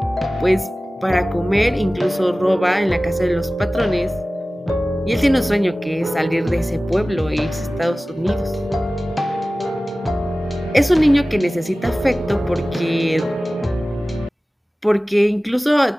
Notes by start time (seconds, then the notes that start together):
Already playing: A#3 F4 G4 B4 C5 D5 G5 G#5
0.02 kick
0.17 A1 E5
0.22 F5, snare
1.08 G1 G3 D4 A4, kick
1.12 A#4 F5
1.52 G1 G3 D4 A4, kick
1.57 A#4 F5
2.00 D5, snare
2.43 G3 D4 A4
2.47 A#4 D5
2.88 F1 F3 D#4 G4 C5, kick
2.92 A4 D5
3.60 kick
3.75 D#5
3.79 G1 D5, snare
4.66 F1 F3 D#4 G#4 A4 C#5, kick
4.72 C#5
5.11 F1 F3 D#4 G#4, kick
5.15 A4 D#5
6.01 F3 D#4 G#4 A4
6.06 B4
6.46 A#1 C3 G3 A#3 D4 F4 G4, kick, closed hi-hat
6.50 C5 C#5
6.58 D5
6.93 closed hi-hat
7.18 kick, closed hi-hat
7.37 A1 D5, snare, closed hi-hat
7.82 closed hi-hat
8.08 closed hi-hat
8.25 G1 A#2 G3 A#3 F4 G4 A4 D5, kick, closed hi-hat
8.29 A#4 F5
8.54 closed hi-hat
8.70 G1 G3 G4 A4 F5, kick, closed hi-hat
8.74 A#4 E5
8.82 F5
8.98 closed hi-hat
9.17 G5, snare, closed hi-hat
9.42 closed hi-hat
9.60 G3 G4 A4, closed hi-hat
9.64 A#4 F5
9.88 closed hi-hat
10.04 F1 D#3 F3 G3 D#4 F4 G4 A4 F5, kick, closed hi-hat
10.09 D5 D#5
10.51 closed hi-hat
10.77 kick, closed hi-hat
10.95 G1, snare, closed hi-hat
11.41 closed hi-hat
11.65 closed hi-hat
11.83 F1 C#3 F3 D#4 F4 G#4 A4, kick, closed hi-hat
11.88 C#5 D#5
12.12 closed hi-hat
12.27 F1 F3 F4 G#4 A4, kick, closed hi-hat
12.32 C#5 F5
12.55 closed hi-hat
12.74 snare, closed hi-hat
13.00 closed hi-hat
13.17 F3 F4 G#4 A4, closed hi-hat
13.22 C#5 D#5
13.45 closed hi-hat
13.62 A#1 C3 G3 A#3 D4 F4 G4, kick, closed hi-hat
13.66 C5 D5
14.09 closed hi-hat